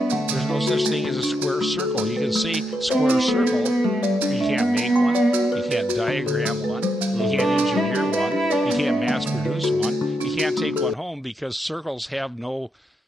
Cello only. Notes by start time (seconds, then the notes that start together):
Already playing: B3
0.12 A3
2.91 C4
3.28 B3
3.65 B3
3.85 A3
4.04 G3
4.21 G3
4.42 A3
4.61 B3
7.39 D4
7.76 E4
7.96 D4
8.15 E4
8.34 E4
8.52 D4
8.71 B3
9.09 A3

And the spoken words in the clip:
There's no such thing as a square circle. You can say square circle, you can't make one. You can't diagram one. You mm-hmm. can't engineer one. You can't mass produce one. You can't take one home because circles have no